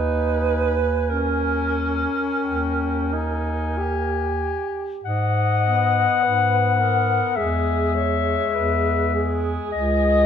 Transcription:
Already playing: D#2 D#4 B4 G#5
1.09 C#4 A#4
2.44 D#2 G5
3.13 D#4 G#5
3.78 G4
5.04 G#2 D#5 F#5
5.64 B3
6.21 G#2 B4
6.79 B3 A#4
7.36 E2 G#3 G#4 E5
7.95 G#3 C#5
8.53 E2 B4
9.13 G#3 G#4
9.72 C#2 D#5

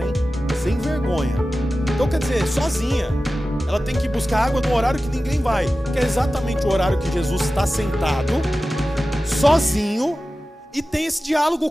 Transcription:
Already playing: B1 D3 A3 B3 C#4 F#4 A4 D6
0.00 B4
0.15 B1, kick, closed hi-hat
0.33 D3 A3 C#4 F#4, closed hi-hat
0.49 F#4 B4, snare, closed hi-hat
0.68 D3 A3 C#4 A4, kick
0.83 closed hi-hat
1.03 B4
1.18 B1, closed hi-hat
1.37 F#4 A4, kick
1.52 D3 A3 C#4 F#4, snare, closed hi-hat
1.71 A4, closed hi-hat
1.87 G#4, snare, closed hi-hat
2.06 B4, kick
2.21 B1, snare, closed hi-hat
2.40 F#4 A4, snare, closed hi-hat
2.56 F#4, snare, closed hi-hat
2.74 A4, closed hi-hat
2.90 F#1 B4, kick, closed hi-hat
3.09 D3 A3 D4 B4, kick
3.25 snare, closed hi-hat
3.43 D3 A3 D4 F#4
3.60 D2 F#4, closed hi-hat
3.78 F#1 C#3 G#3 B3 A4
3.94 A1 C#5 G#5, kick, closed hi-hat
4.12 A4, snare
4.28 C#3 B3, closed hi-hat
4.47 E4 C#5, closed hi-hat
4.63 E4, snare, closed hi-hat
4.81 G#4
4.97 A1, closed hi-hat
5.16 A4
5.32 kick, closed hi-hat
5.50 E4 C#5
5.66 A1 E4, kick, closed hi-hat
5.85 C#3 B3 G#4, closed hi-hat
6.01 C#5, snare, closed hi-hat
6.19 C#3 B3 A4, kick
6.36 closed hi-hat
6.54 E4 C#5
6.69 A1 E4, closed hi-hat
6.88 G#4 B4, kick
7.05 C#3 B3, snare, closed hi-hat
7.23 A4, closed hi-hat
7.39 A4, snare, closed hi-hat
7.57 E4, kick
7.73 A1 E4, snare, closed hi-hat
7.92 G#4, snare
8.08 C#2, snare, closed hi-hat
8.26 A4, snare, closed hi-hat
8.42 A1 F#4, snare, closed hi-hat
8.53 snare, closed hi-hat
8.61 C#3 C#4 E4, snare, closed hi-hat
8.70 snare, closed hi-hat
8.76 A1 E4, snare, closed hi-hat
8.95 C#3 G#3 C#4 G#4, snare, closed hi-hat
9.12 snare, closed hi-hat
9.29 D3 A3 C#4 A4, snare, closed hi-hat
9.44 B1 D3 A3 F#4, kick, snare, crash
9.49 C#4

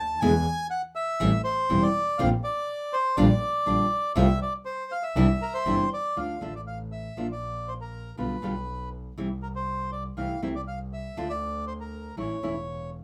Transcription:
Already playing: D2 A5
0.20 E2 B2 D3 G#3 B3 E4 G#5
0.71 F#5
0.96 E5
1.20 A1 E3 G3 C4 E4
1.44 C5
1.69 E1 E3 G3 C4 E4
1.83 D5
2.18 A#1 D3 A#3 C4 F4 F5
2.44 D5
2.93 C5
3.17 A#1 D3 G3 D4 F4 D5
3.66 A#1 D3 G3 D4 F4
4.16 C2 C3 F3 A3 C4 F4 E5
4.42 D5
4.65 C5
4.92 F5
5.03 E5
5.16 C2 C3 E3 G3 D4 E4
5.42 A#4
5.54 C5
5.66 G1 C3 E3 G3 D4 E4
5.94 D5
6.17 D2 D3 A3 D4 F4 F5
6.41 A1 D3 A3 D4 F4 E5
6.56 D5
6.67 F5
6.92 E5
7.17 A#1 F3 A#3 D4 F4
7.32 D5
7.68 C5
7.81 A#4
8.17 B1 B2 D3 G3 B3 F4 B4
8.42 B1 B2 D3 G3 B3 F4
9.17 C2 C3 E3 G3 C4 E4
9.43 A#4
9.56 C5
9.92 D5
10.17 C2 C3 E3 A3 C4 E4 F5
10.42 C2 C3 E3 A3 C4 E4 E5
10.56 D5
10.68 F5
10.93 E5
11.17 D2 D3 A3 D4 F4
11.30 D5
11.67 C5
11.80 A#4
12.17 A1 E3 A3 C#4 E4 C#5
12.43 E1 E3 A3 C#4 E4

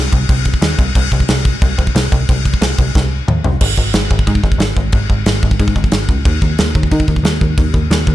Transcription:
0.13 C2, kick, crash
0.29 C2, kick, crash
0.45 kick, crash
0.54 kick
0.62 D#2, snare, crash
0.79 C2, kick, crash
0.95 C2, kick, crash
1.12 C2, kick, crash
1.20 kick
1.28 C2, snare, crash
1.45 kick, crash
1.62 C2, kick, crash
1.78 C2, kick, crash
1.87 kick
1.95 C2, snare, crash
2.12 C2, kick, crash
2.29 C2, kick, crash
2.45 kick, crash
2.54 kick
2.61 C2, snare, crash
2.78 C2, kick, crash
2.95 C2, kick, snare
3.28 D#2, mid tom
3.44 C2, floor tom
3.61 G#1, kick, crash
3.78 G#1, kick
3.93 G#1, snare, crash
4.11 G#1, kick
4.19 kick
4.27 G#2, kick, crash
4.35 kick
4.44 G#1, kick
4.52 kick
4.58 G#1, snare, crash
4.77 G#1, kick
4.92 G#1, kick, crash
5.10 G#1, kick
5.26 G#1, snare, crash
5.43 G#1, kick
5.51 kick
5.59 G#2, kick, crash
5.68 kick
5.76 G#1, kick
5.84 kick
5.91 G#1, snare, crash
6.09 C#2, kick
6.25 D#2, kick, crash
6.42 D#2, kick
6.58 D#2, snare, crash
6.75 D#2, kick
6.83 kick
6.91 D#3, kick, crash
7.00 kick
7.08 D#2, kick
7.16 kick
7.23 D#2, snare, crash
7.41 D#2, kick
7.57 D#2, kick, crash
7.74 D#2, kick
7.90 D#2, snare, crash
8.07 D#2, kick

